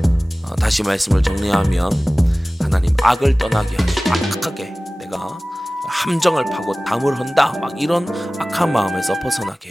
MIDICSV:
0, 0, Header, 1, 5, 480
1, 0, Start_track
1, 0, Key_signature, 1, "minor"
1, 0, Tempo, 535714
1, 35, Time_signature, 4, 2, 24, 8
1, 8499, End_track
2, 0, Start_track
2, 0, Title_t, "Flute"
2, 0, Program_c, 0, 73
2, 3644, Note_on_c, 0, 75, 89
2, 3698, Note_off_c, 0, 75, 0
2, 3884, Note_on_c, 0, 79, 105
2, 4564, Note_off_c, 0, 79, 0
2, 4603, Note_on_c, 0, 83, 95
2, 4823, Note_off_c, 0, 83, 0
2, 4844, Note_on_c, 0, 83, 114
2, 5563, Note_on_c, 0, 81, 105
2, 5577, Note_off_c, 0, 83, 0
2, 6043, Note_on_c, 0, 79, 91
2, 6057, Note_off_c, 0, 81, 0
2, 7237, Note_off_c, 0, 79, 0
2, 7482, Note_on_c, 0, 76, 88
2, 7702, Note_off_c, 0, 76, 0
2, 7722, Note_on_c, 0, 79, 108
2, 8442, Note_on_c, 0, 83, 100
2, 8455, Note_off_c, 0, 79, 0
2, 8499, Note_off_c, 0, 83, 0
2, 8499, End_track
3, 0, Start_track
3, 0, Title_t, "Grand piano"
3, 0, Program_c, 1, 0
3, 3849, Note_on_c, 1, 54, 48
3, 3862, Note_on_c, 1, 62, 55
3, 3874, Note_off_c, 1, 54, 0
3, 3875, Note_on_c, 1, 64, 59
3, 3887, Note_on_c, 1, 54, 59
3, 3900, Note_on_c, 1, 71, 68
3, 3907, Note_on_c, 1, 55, 62
3, 4066, Control_c, 1, 64, 127
3, 5753, Note_off_c, 1, 62, 0
3, 5756, Note_off_c, 1, 55, 0
3, 5759, Note_off_c, 1, 64, 0
3, 5765, Note_off_c, 1, 54, 0
3, 5769, Note_on_c, 1, 55, 66
3, 5772, Note_off_c, 1, 71, 0
3, 5782, Note_on_c, 1, 62, 60
3, 5795, Note_on_c, 1, 64, 58
3, 5807, Note_on_c, 1, 54, 59
3, 5820, Note_on_c, 1, 74, 69
3, 6722, Note_off_c, 1, 55, 0
3, 6729, Note_off_c, 1, 54, 0
3, 6729, Note_off_c, 1, 62, 0
3, 6736, Note_off_c, 1, 64, 0
3, 6742, Note_on_c, 1, 54, 48
3, 6748, Note_on_c, 1, 62, 54
3, 6749, Note_off_c, 1, 74, 0
3, 6754, Note_on_c, 1, 64, 54
3, 6755, Note_off_c, 1, 54, 0
3, 6761, Note_on_c, 1, 54, 54
3, 6767, Note_on_c, 1, 74, 64
3, 6799, Note_on_c, 1, 55, 59
3, 7219, Note_off_c, 1, 62, 0
3, 7222, Note_on_c, 1, 43, 78
3, 7224, Note_off_c, 1, 64, 0
3, 7227, Note_on_c, 1, 57, 65
3, 7232, Note_on_c, 1, 62, 66
3, 7237, Note_on_c, 1, 64, 70
3, 7238, Note_off_c, 1, 54, 0
3, 7241, Note_off_c, 1, 74, 0
3, 7243, Note_on_c, 1, 65, 70
3, 7247, Control_c, 1, 64, 0
3, 7247, Note_on_c, 1, 70, 68
3, 7257, Note_off_c, 1, 55, 0
3, 7305, Note_on_c, 1, 71, 80
3, 7308, Note_off_c, 1, 70, 0
3, 7411, Control_c, 1, 64, 127
3, 7689, Note_on_c, 1, 52, 63
3, 7696, Note_off_c, 1, 62, 0
3, 7699, Note_on_c, 1, 60, 58
3, 7706, Note_off_c, 1, 64, 0
3, 7708, Note_off_c, 1, 43, 0
3, 7709, Note_on_c, 1, 62, 56
3, 7711, Note_off_c, 1, 57, 0
3, 7719, Note_off_c, 1, 65, 0
3, 7719, Note_on_c, 1, 64, 59
3, 7725, Control_c, 1, 64, 0
3, 7727, Note_off_c, 1, 71, 0
3, 7730, Note_on_c, 1, 67, 59
3, 7740, Note_on_c, 1, 71, 69
3, 7891, Control_c, 1, 64, 127
3, 8499, Note_off_c, 1, 52, 0
3, 8499, Note_off_c, 1, 60, 0
3, 8499, Note_off_c, 1, 62, 0
3, 8499, Note_off_c, 1, 64, 0
3, 8499, Note_off_c, 1, 67, 0
3, 8499, Note_off_c, 1, 71, 0
3, 8499, End_track
4, 0, Start_track
4, 0, Title_t, "Log drum bass"
4, 0, Program_c, 2, 39
4, 35, Note_on_c, 2, 40, 113
4, 719, Note_off_c, 2, 40, 0
4, 993, Note_on_c, 2, 38, 102
4, 1341, Note_off_c, 2, 38, 0
4, 1374, Note_on_c, 2, 40, 95
4, 1466, Note_off_c, 2, 40, 0
4, 1474, Note_on_c, 2, 35, 88
4, 1694, Note_off_c, 2, 35, 0
4, 1715, Note_on_c, 2, 38, 98
4, 1842, Note_off_c, 2, 38, 0
4, 1854, Note_on_c, 2, 38, 94
4, 1946, Note_off_c, 2, 38, 0
4, 1955, Note_on_c, 2, 40, 119
4, 2301, Note_off_c, 2, 40, 0
4, 2334, Note_on_c, 2, 38, 90
4, 2645, Note_off_c, 2, 38, 0
4, 3154, Note_on_c, 2, 33, 94
4, 3374, Note_off_c, 2, 33, 0
4, 3394, Note_on_c, 2, 41, 109
4, 3522, Note_off_c, 2, 41, 0
4, 3634, Note_on_c, 2, 41, 97
4, 3762, Note_off_c, 2, 41, 0
4, 3774, Note_on_c, 2, 43, 93
4, 3866, Note_off_c, 2, 43, 0
4, 8499, End_track
5, 0, Start_track
5, 0, Title_t, "Drums"
5, 35, Note_on_c, 9, 36, 120
5, 35, Note_on_c, 9, 82, 81
5, 124, Note_off_c, 9, 82, 0
5, 125, Note_off_c, 9, 36, 0
5, 175, Note_on_c, 9, 82, 50
5, 265, Note_off_c, 9, 82, 0
5, 276, Note_on_c, 9, 46, 51
5, 276, Note_on_c, 9, 82, 84
5, 365, Note_off_c, 9, 46, 0
5, 365, Note_off_c, 9, 82, 0
5, 419, Note_on_c, 9, 82, 61
5, 508, Note_off_c, 9, 82, 0
5, 514, Note_on_c, 9, 82, 72
5, 517, Note_on_c, 9, 36, 89
5, 604, Note_off_c, 9, 82, 0
5, 607, Note_off_c, 9, 36, 0
5, 654, Note_on_c, 9, 82, 59
5, 744, Note_off_c, 9, 82, 0
5, 754, Note_on_c, 9, 46, 61
5, 754, Note_on_c, 9, 82, 103
5, 843, Note_off_c, 9, 46, 0
5, 843, Note_off_c, 9, 82, 0
5, 896, Note_on_c, 9, 82, 64
5, 986, Note_off_c, 9, 82, 0
5, 993, Note_on_c, 9, 36, 121
5, 994, Note_on_c, 9, 82, 75
5, 1083, Note_off_c, 9, 36, 0
5, 1083, Note_off_c, 9, 82, 0
5, 1134, Note_on_c, 9, 37, 101
5, 1137, Note_on_c, 9, 82, 51
5, 1224, Note_off_c, 9, 37, 0
5, 1226, Note_off_c, 9, 82, 0
5, 1231, Note_on_c, 9, 46, 57
5, 1231, Note_on_c, 9, 82, 94
5, 1320, Note_off_c, 9, 46, 0
5, 1320, Note_off_c, 9, 82, 0
5, 1372, Note_on_c, 9, 82, 58
5, 1376, Note_on_c, 9, 37, 102
5, 1461, Note_off_c, 9, 82, 0
5, 1466, Note_off_c, 9, 37, 0
5, 1472, Note_on_c, 9, 82, 77
5, 1474, Note_on_c, 9, 36, 97
5, 1561, Note_off_c, 9, 82, 0
5, 1563, Note_off_c, 9, 36, 0
5, 1614, Note_on_c, 9, 82, 46
5, 1704, Note_off_c, 9, 82, 0
5, 1711, Note_on_c, 9, 46, 60
5, 1711, Note_on_c, 9, 82, 105
5, 1801, Note_off_c, 9, 46, 0
5, 1801, Note_off_c, 9, 82, 0
5, 1855, Note_on_c, 9, 82, 58
5, 1945, Note_off_c, 9, 82, 0
5, 1955, Note_on_c, 9, 36, 123
5, 1955, Note_on_c, 9, 82, 77
5, 2044, Note_off_c, 9, 36, 0
5, 2044, Note_off_c, 9, 82, 0
5, 2094, Note_on_c, 9, 82, 52
5, 2184, Note_off_c, 9, 82, 0
5, 2195, Note_on_c, 9, 46, 51
5, 2195, Note_on_c, 9, 82, 86
5, 2285, Note_off_c, 9, 46, 0
5, 2285, Note_off_c, 9, 82, 0
5, 2337, Note_on_c, 9, 82, 61
5, 2427, Note_off_c, 9, 82, 0
5, 2434, Note_on_c, 9, 82, 72
5, 2437, Note_on_c, 9, 36, 87
5, 2523, Note_off_c, 9, 82, 0
5, 2526, Note_off_c, 9, 36, 0
5, 2573, Note_on_c, 9, 82, 56
5, 2574, Note_on_c, 9, 36, 92
5, 2663, Note_off_c, 9, 82, 0
5, 2664, Note_off_c, 9, 36, 0
5, 2673, Note_on_c, 9, 46, 59
5, 2673, Note_on_c, 9, 82, 105
5, 2676, Note_on_c, 9, 37, 97
5, 2763, Note_off_c, 9, 46, 0
5, 2763, Note_off_c, 9, 82, 0
5, 2765, Note_off_c, 9, 37, 0
5, 2816, Note_on_c, 9, 82, 62
5, 2906, Note_off_c, 9, 82, 0
5, 2913, Note_on_c, 9, 36, 120
5, 2914, Note_on_c, 9, 82, 72
5, 3003, Note_off_c, 9, 36, 0
5, 3003, Note_off_c, 9, 82, 0
5, 3055, Note_on_c, 9, 37, 98
5, 3057, Note_on_c, 9, 82, 51
5, 3145, Note_off_c, 9, 37, 0
5, 3147, Note_off_c, 9, 82, 0
5, 3151, Note_on_c, 9, 46, 54
5, 3151, Note_on_c, 9, 82, 89
5, 3154, Note_on_c, 9, 37, 100
5, 3241, Note_off_c, 9, 46, 0
5, 3241, Note_off_c, 9, 82, 0
5, 3243, Note_off_c, 9, 37, 0
5, 3292, Note_on_c, 9, 82, 59
5, 3382, Note_off_c, 9, 82, 0
5, 3392, Note_on_c, 9, 82, 80
5, 3394, Note_on_c, 9, 36, 98
5, 3395, Note_on_c, 9, 38, 62
5, 3475, Note_off_c, 9, 38, 0
5, 3475, Note_on_c, 9, 38, 60
5, 3481, Note_off_c, 9, 82, 0
5, 3483, Note_off_c, 9, 36, 0
5, 3535, Note_on_c, 9, 82, 48
5, 3556, Note_off_c, 9, 38, 0
5, 3556, Note_on_c, 9, 38, 83
5, 3624, Note_off_c, 9, 82, 0
5, 3632, Note_on_c, 9, 46, 57
5, 3632, Note_on_c, 9, 82, 100
5, 3635, Note_off_c, 9, 38, 0
5, 3635, Note_on_c, 9, 38, 77
5, 3716, Note_off_c, 9, 38, 0
5, 3716, Note_on_c, 9, 38, 106
5, 3722, Note_off_c, 9, 46, 0
5, 3722, Note_off_c, 9, 82, 0
5, 3776, Note_on_c, 9, 82, 57
5, 3796, Note_off_c, 9, 38, 0
5, 3796, Note_on_c, 9, 38, 98
5, 3865, Note_off_c, 9, 82, 0
5, 3875, Note_on_c, 9, 82, 72
5, 3885, Note_off_c, 9, 38, 0
5, 3965, Note_off_c, 9, 82, 0
5, 4015, Note_on_c, 9, 82, 47
5, 4104, Note_off_c, 9, 82, 0
5, 4115, Note_on_c, 9, 82, 79
5, 4205, Note_off_c, 9, 82, 0
5, 4257, Note_on_c, 9, 82, 55
5, 4347, Note_off_c, 9, 82, 0
5, 4353, Note_on_c, 9, 82, 67
5, 4443, Note_off_c, 9, 82, 0
5, 4494, Note_on_c, 9, 82, 53
5, 4583, Note_off_c, 9, 82, 0
5, 4593, Note_on_c, 9, 82, 99
5, 4683, Note_off_c, 9, 82, 0
5, 4736, Note_on_c, 9, 82, 56
5, 4825, Note_off_c, 9, 82, 0
5, 4833, Note_on_c, 9, 82, 67
5, 4923, Note_off_c, 9, 82, 0
5, 4976, Note_on_c, 9, 82, 46
5, 5066, Note_off_c, 9, 82, 0
5, 5071, Note_on_c, 9, 82, 86
5, 5160, Note_off_c, 9, 82, 0
5, 5211, Note_on_c, 9, 82, 53
5, 5301, Note_off_c, 9, 82, 0
5, 5311, Note_on_c, 9, 82, 67
5, 5401, Note_off_c, 9, 82, 0
5, 5454, Note_on_c, 9, 82, 42
5, 5543, Note_off_c, 9, 82, 0
5, 5551, Note_on_c, 9, 82, 88
5, 5640, Note_off_c, 9, 82, 0
5, 5694, Note_on_c, 9, 82, 51
5, 5784, Note_off_c, 9, 82, 0
5, 5794, Note_on_c, 9, 82, 73
5, 5884, Note_off_c, 9, 82, 0
5, 5934, Note_on_c, 9, 82, 45
5, 6024, Note_off_c, 9, 82, 0
5, 6035, Note_on_c, 9, 82, 74
5, 6124, Note_off_c, 9, 82, 0
5, 6177, Note_on_c, 9, 82, 57
5, 6267, Note_off_c, 9, 82, 0
5, 6273, Note_on_c, 9, 82, 66
5, 6363, Note_off_c, 9, 82, 0
5, 6413, Note_on_c, 9, 82, 52
5, 6502, Note_off_c, 9, 82, 0
5, 6513, Note_on_c, 9, 82, 97
5, 6602, Note_off_c, 9, 82, 0
5, 6655, Note_on_c, 9, 82, 58
5, 6744, Note_off_c, 9, 82, 0
5, 6753, Note_on_c, 9, 82, 69
5, 6843, Note_off_c, 9, 82, 0
5, 6896, Note_on_c, 9, 82, 47
5, 6986, Note_off_c, 9, 82, 0
5, 6991, Note_on_c, 9, 82, 84
5, 7080, Note_off_c, 9, 82, 0
5, 7131, Note_on_c, 9, 82, 54
5, 7220, Note_off_c, 9, 82, 0
5, 7231, Note_on_c, 9, 82, 66
5, 7320, Note_off_c, 9, 82, 0
5, 7373, Note_on_c, 9, 82, 43
5, 7463, Note_off_c, 9, 82, 0
5, 7471, Note_on_c, 9, 82, 94
5, 7560, Note_off_c, 9, 82, 0
5, 7614, Note_on_c, 9, 82, 54
5, 7704, Note_off_c, 9, 82, 0
5, 7714, Note_on_c, 9, 82, 74
5, 7804, Note_off_c, 9, 82, 0
5, 7854, Note_on_c, 9, 82, 45
5, 7944, Note_off_c, 9, 82, 0
5, 7955, Note_on_c, 9, 82, 80
5, 8044, Note_off_c, 9, 82, 0
5, 8097, Note_on_c, 9, 82, 57
5, 8186, Note_off_c, 9, 82, 0
5, 8193, Note_on_c, 9, 82, 68
5, 8283, Note_off_c, 9, 82, 0
5, 8333, Note_on_c, 9, 82, 53
5, 8422, Note_off_c, 9, 82, 0
5, 8432, Note_on_c, 9, 82, 92
5, 8499, Note_off_c, 9, 82, 0
5, 8499, End_track
0, 0, End_of_file